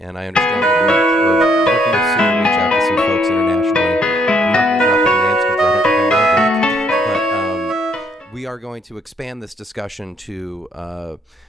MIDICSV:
0, 0, Header, 1, 3, 480
1, 0, Start_track
1, 0, Key_signature, 4, "minor"
1, 0, Tempo, 522648
1, 334, Time_signature, 4, 2, 24, 8
1, 10245, End_track
2, 0, Start_track
2, 0, Title_t, "Melodica"
2, 0, Program_c, 0, 22
2, 570, Note_on_c, 0, 71, 75
2, 1289, Note_on_c, 0, 75, 106
2, 1311, Note_off_c, 0, 71, 0
2, 1528, Note_on_c, 0, 73, 92
2, 1537, Note_off_c, 0, 75, 0
2, 1775, Note_on_c, 0, 71, 74
2, 1776, Note_off_c, 0, 73, 0
2, 2107, Note_off_c, 0, 71, 0
2, 4405, Note_on_c, 0, 71, 79
2, 5090, Note_off_c, 0, 71, 0
2, 5127, Note_on_c, 0, 75, 108
2, 5368, Note_on_c, 0, 73, 84
2, 5374, Note_off_c, 0, 75, 0
2, 5591, Note_off_c, 0, 73, 0
2, 5609, Note_on_c, 0, 76, 97
2, 5944, Note_off_c, 0, 76, 0
2, 6352, Note_on_c, 0, 73, 85
2, 7063, Note_on_c, 0, 76, 103
2, 7083, Note_off_c, 0, 73, 0
2, 7300, Note_on_c, 0, 75, 83
2, 7304, Note_off_c, 0, 76, 0
2, 7530, Note_on_c, 0, 73, 72
2, 7543, Note_off_c, 0, 75, 0
2, 7866, Note_off_c, 0, 73, 0
2, 10245, End_track
3, 0, Start_track
3, 0, Title_t, "Clean electric guitar"
3, 0, Program_c, 1, 27
3, 336, Note_on_c, 1, 68, 102
3, 341, Note_on_c, 1, 59, 79
3, 565, Note_off_c, 1, 68, 0
3, 569, Note_on_c, 1, 71, 67
3, 573, Note_off_c, 1, 59, 0
3, 576, Note_on_c, 1, 63, 53
3, 808, Note_off_c, 1, 71, 0
3, 812, Note_on_c, 1, 73, 79
3, 814, Note_off_c, 1, 63, 0
3, 823, Note_on_c, 1, 64, 65
3, 1493, Note_off_c, 1, 73, 0
3, 1499, Note_off_c, 1, 64, 0
3, 1531, Note_on_c, 1, 71, 70
3, 1539, Note_on_c, 1, 63, 46
3, 1768, Note_off_c, 1, 71, 0
3, 1772, Note_on_c, 1, 68, 73
3, 1774, Note_off_c, 1, 63, 0
3, 1780, Note_on_c, 1, 59, 59
3, 2008, Note_off_c, 1, 68, 0
3, 2012, Note_on_c, 1, 64, 74
3, 2014, Note_off_c, 1, 59, 0
3, 2017, Note_on_c, 1, 56, 62
3, 2248, Note_off_c, 1, 64, 0
3, 2251, Note_on_c, 1, 68, 107
3, 2252, Note_off_c, 1, 56, 0
3, 2262, Note_on_c, 1, 59, 76
3, 2487, Note_off_c, 1, 68, 0
3, 2491, Note_on_c, 1, 71, 84
3, 2494, Note_off_c, 1, 59, 0
3, 2499, Note_on_c, 1, 63, 60
3, 2729, Note_off_c, 1, 71, 0
3, 2732, Note_on_c, 1, 73, 79
3, 2733, Note_off_c, 1, 63, 0
3, 2742, Note_on_c, 1, 64, 62
3, 3412, Note_off_c, 1, 73, 0
3, 3417, Note_off_c, 1, 64, 0
3, 3451, Note_on_c, 1, 71, 60
3, 3458, Note_on_c, 1, 63, 50
3, 3688, Note_off_c, 1, 71, 0
3, 3692, Note_off_c, 1, 63, 0
3, 3692, Note_on_c, 1, 68, 71
3, 3698, Note_on_c, 1, 59, 64
3, 3926, Note_off_c, 1, 68, 0
3, 3930, Note_on_c, 1, 64, 73
3, 3932, Note_off_c, 1, 59, 0
3, 3938, Note_on_c, 1, 56, 53
3, 4168, Note_off_c, 1, 64, 0
3, 4172, Note_off_c, 1, 56, 0
3, 4172, Note_on_c, 1, 66, 109
3, 4178, Note_on_c, 1, 59, 79
3, 4409, Note_off_c, 1, 66, 0
3, 4410, Note_on_c, 1, 71, 76
3, 4412, Note_off_c, 1, 59, 0
3, 4418, Note_on_c, 1, 63, 61
3, 4645, Note_off_c, 1, 71, 0
3, 4649, Note_on_c, 1, 73, 80
3, 4652, Note_off_c, 1, 63, 0
3, 4656, Note_on_c, 1, 66, 72
3, 5331, Note_off_c, 1, 73, 0
3, 5335, Note_off_c, 1, 66, 0
3, 5371, Note_on_c, 1, 71, 66
3, 5377, Note_on_c, 1, 63, 48
3, 5606, Note_off_c, 1, 71, 0
3, 5610, Note_on_c, 1, 68, 77
3, 5613, Note_off_c, 1, 63, 0
3, 5619, Note_on_c, 1, 59, 57
3, 5846, Note_off_c, 1, 59, 0
3, 5849, Note_off_c, 1, 68, 0
3, 5849, Note_on_c, 1, 66, 78
3, 5858, Note_on_c, 1, 57, 57
3, 6088, Note_on_c, 1, 69, 108
3, 6089, Note_off_c, 1, 66, 0
3, 6093, Note_off_c, 1, 57, 0
3, 6095, Note_on_c, 1, 61, 77
3, 6323, Note_off_c, 1, 69, 0
3, 6327, Note_on_c, 1, 71, 69
3, 6332, Note_off_c, 1, 61, 0
3, 6333, Note_on_c, 1, 63, 62
3, 6562, Note_off_c, 1, 71, 0
3, 6566, Note_on_c, 1, 73, 82
3, 6570, Note_on_c, 1, 64, 60
3, 6572, Note_off_c, 1, 63, 0
3, 7253, Note_off_c, 1, 73, 0
3, 7255, Note_off_c, 1, 64, 0
3, 7290, Note_on_c, 1, 71, 70
3, 7298, Note_on_c, 1, 63, 49
3, 7530, Note_off_c, 1, 71, 0
3, 7533, Note_on_c, 1, 69, 70
3, 7535, Note_off_c, 1, 63, 0
3, 7539, Note_on_c, 1, 61, 59
3, 7773, Note_off_c, 1, 69, 0
3, 7774, Note_on_c, 1, 66, 73
3, 7776, Note_off_c, 1, 61, 0
3, 7784, Note_on_c, 1, 57, 59
3, 8014, Note_off_c, 1, 66, 0
3, 8019, Note_off_c, 1, 57, 0
3, 10245, End_track
0, 0, End_of_file